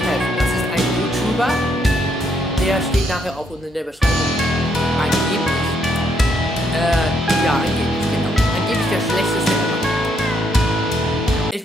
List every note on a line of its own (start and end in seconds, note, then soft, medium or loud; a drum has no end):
0.00 0.26 B1 medium
0.00 0.74 B2 medium
0.00 0.78 F#3 medium
0.00 0.75 B3 medium
0.00 0.75 D4 medium
0.00 0.19 D5 medium
0.00 closed hi-hat medium
0.20 0.36 C#5 medium
0.38 0.62 B1 medium
0.38 1.49 C#5 loud
0.38 kick medium
0.38 closed hi-hat medium
0.76 0.99 B1 medium
0.76 1.84 B2 medium
0.76 1.84 F#3 medium
0.76 1.84 B3 medium
0.76 1.83 D4 medium
0.76 snare loud
0.76 closed hi-hat medium
1.12 1.35 B1 medium
1.12 closed hi-hat medium
1.49 1.71 E1 medium
1.49 1.83 D5 loud
1.49 closed hi-hat medium
1.84 2.07 F#1 medium
1.84 2.91 F#2 medium
1.84 2.92 C#3 medium
1.84 2.92 F#3 medium
1.84 2.92 A3 medium
1.84 2.92 C#4 loud
1.84 3.63 A5 medium
1.84 kick loud
1.84 closed hi-hat medium
2.20 2.44 F#1 medium
2.20 closed hi-hat medium
2.58 2.80 D#2 medium
2.58 kick medium
2.58 closed hi-hat medium
2.94 kick loud
2.94 crash loud
4.02 4.28 E1 medium
4.02 5.12 E3 medium
4.02 4.75 G#3 medium
4.02 4.75 B3 loud
4.02 4.76 E4 medium
4.02 4.77 G#4 medium
4.02 4.39 D5 loud
4.02 kick loud
4.02 crash loud
4.38 4.64 E1 medium
4.38 4.73 C#5 medium
4.38 ride medium
4.74 5.25 E1 medium
4.74 5.11 G#3 medium
4.74 5.11 B3 medium
4.74 5.11 E4 medium
4.74 5.09 G#4 medium
4.74 5.08 B4 medium
4.74 ride medium
5.09 6.19 E3 medium
5.09 5.47 G#3 medium
5.09 5.49 B3 medium
5.09 5.49 E4 medium
5.09 5.49 G#4 medium
5.09 5.48 B4 medium
5.09 snare loud
5.09 ride loud
5.46 5.72 E1 medium
5.46 6.18 G#3 medium
5.46 6.20 B3 medium
5.46 6.21 E4 medium
5.46 6.20 G#4 medium
5.46 5.83 C#5 medium
5.46 ride medium
5.83 6.08 E1 medium
5.83 6.17 D5 loud
5.83 ride medium
6.19 6.45 E1 medium
6.19 7.30 E3 medium
6.19 6.91 G#3 medium
6.19 6.92 B3 medium
6.19 6.93 E4 medium
6.19 6.93 G#4 loud
6.19 7.27 E5 loud
6.19 kick loud
6.19 ride loud
6.56 6.81 B1 medium
6.56 ride medium
6.92 7.18 E1 medium
6.92 7.29 G#3 medium
6.92 7.29 B3 medium
6.92 7.29 E4 medium
6.92 7.27 G#4 medium
6.92 kick medium
6.92 ride medium
7.28 7.54 E1 medium
7.28 10.80 E3 medium
7.28 7.63 G#3 medium
7.28 7.64 B3 medium
7.28 7.65 E4 medium
7.28 7.65 G#4 medium
7.28 8.06 G#5 loud
7.28 snare loud
7.28 ride loud
7.64 7.91 E1 medium
7.64 8.35 G#3 medium
7.64 8.36 B3 medium
7.64 8.37 E4 medium
7.64 8.36 G#4 medium
7.64 ride medium
8.01 8.26 G#1 medium
8.01 ride medium
8.36 8.63 A1 loud
8.36 9.10 A3 medium
8.36 9.10 B3 medium
8.36 9.11 E4 loud
8.36 9.12 A4 medium
8.36 8.74 E5 loud
8.36 kick loud
8.36 ride loud
8.72 8.99 A1 medium
8.72 9.09 C#5 medium
8.72 ride medium
9.09 9.60 A1 medium
9.09 9.46 A3 medium
9.09 9.46 B3 medium
9.09 9.45 E4 medium
9.09 9.44 A4 medium
9.09 9.46 B4 medium
9.09 ride medium
9.45 9.80 A3 medium
9.45 9.81 B3 medium
9.45 9.81 E4 medium
9.45 9.82 A4 medium
9.45 9.84 B4 medium
9.45 snare loud
9.45 ride loud
9.81 10.08 A1 medium
9.81 10.52 A3 medium
9.81 10.54 B3 medium
9.81 10.54 E4 medium
9.81 10.55 A4 medium
9.81 10.19 C#5 medium
9.81 ride medium
10.18 10.44 A1 medium
10.18 10.53 B4 medium
10.18 ride medium
10.53 10.80 A1 loud
10.53 11.25 A3 medium
10.53 11.27 B3 medium
10.53 11.27 E4 medium
10.53 11.28 A4 loud
10.53 11.51 B4 loud
10.53 kick loud
10.53 ride loud
10.91 11.17 E1 medium
10.91 ride medium
11.26 11.51 A1 medium
11.26 11.51 A3 medium
11.26 11.51 B3 medium
11.26 11.51 E4 medium
11.26 11.51 A4 medium
11.26 kick medium
11.26 ride medium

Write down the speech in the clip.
Heaven. Das ist ein YouTuber. Der steht nachher auch unten in der Beschreibung. Angeblich. Äh, ja, angeblich, genau. Angeblich der schlechteste ever. Ich